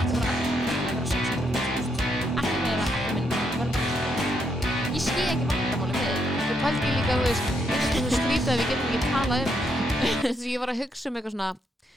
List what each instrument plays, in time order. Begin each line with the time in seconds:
0.00 fingered electric bass E1, distorted electric guitar E2 B2, floor tom
0.13 snare
0.23 fingered electric bass E1, distorted electric guitar E2 B2 E3, kick, crash
0.44 ride
0.66 fingered electric bass G1, distorted electric guitar G2 D3 G3, snare, ride
0.88 fingered electric bass E1, distorted electric guitar E2 B2, ride
1.10 fingered electric bass B1, distorted electric guitar B2 F#3 B3, kick, ride
1.32 fingered electric bass E1, distorted electric guitar E2 B2, ride
1.54 fingered electric bass C2, distorted electric guitar C3 G3 C4, snare, ride
1.76 fingered electric bass E1, distorted electric guitar E2 B2, ride
1.98 fingered electric bass B1, distorted electric guitar B2 F#3 B3, kick, ride
2.21 fingered electric bass E1, distorted electric guitar E2 B2, ride
2.43 fingered electric bass F#1, distorted electric guitar F#2 C#3 F#3, snare, ride
2.65 ride
2.86 fingered electric bass C2, distorted electric guitar C3 G3 C4, kick, ride
3.07 fingered electric bass E1, distorted electric guitar E2 B2, ride
3.29 fingered electric bass E1, distorted electric guitar E2 B2 E3, snare, ride
3.51 fingered electric bass E1, distorted electric guitar E2 B2, ride
3.73 fingered electric bass E1, distorted electric guitar E2 B2 E3, kick, crash
3.95 ride
4.17 fingered electric bass G1, distorted electric guitar G2 D3 G3, snare, ride
4.40 fingered electric bass E1, distorted electric guitar E2 B2, ride
4.62 fingered electric bass B1, distorted electric guitar B2 F#3 B3, kick, ride
4.83 fingered electric bass E1, distorted electric guitar E2 B2, ride
5.05 fingered electric bass C2, distorted electric guitar C3 G3 C4, snare, ride
5.27 fingered electric bass E1, distorted electric guitar E2 B2, ride
5.50 fingered electric bass B1, distorted electric guitar B2 F#3 B3, kick, ride
5.71 fingered electric bass E1, distorted electric guitar E2 B2, ride
5.93 fingered electric bass F#1, distorted electric guitar F#2 C#3 F#3, snare, ride
6.16 ride
6.37 fingered electric bass D2, distorted electric guitar D3 A3 D4, snare
6.60 high tom
6.81 fingered electric bass D2, distorted electric guitar D3 A3 D4, mid tom
6.93 mid tom
7.03 fingered electric bass E1, distorted electric guitar E2 B2 E3, floor tom
7.16 floor tom
7.25 fingered electric bass E1, distorted electric guitar E2 B2 E3, kick, crash
7.47 fingered electric bass E1, distorted electric guitar E2 B2, kick, crash
7.68 fingered electric bass D2, distorted electric guitar D3 A3 D4, snare, crash
7.91 fingered electric bass E1, distorted electric guitar E2 B2, kick, crash
8.12 fingered electric bass E2, distorted electric guitar E3 B3 E4, kick, crash
8.35 fingered electric bass E1, distorted electric guitar E2 B2, kick, crash
8.58 fingered electric bass E1, distorted electric guitar E2 B2 E3, snare, crash
8.80 crash
9.01 fingered electric bass G1, distorted electric guitar G2 D3 G3, kick, crash
9.23 fingered electric bass E1, distorted electric guitar E2 B2, kick, crash
9.45 fingered electric bass E1, distorted electric guitar E2 B2 E3, snare, crash
9.67 crash
9.89 fingered electric bass D2, distorted electric guitar D3 A3 D4, kick, crash
10.11 crash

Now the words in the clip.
ætti bara allir í samfélaginu að vera 650.000 ekki Einmitt. meira, ekki minna og verðum bara öll góð. Ég ske ekki vandamáli við þetta. Og pældi ég líka, þú veist, mér finnst það skrítið að við getum ekki talað um. Þess að ég var að hugsa um eitthvað svona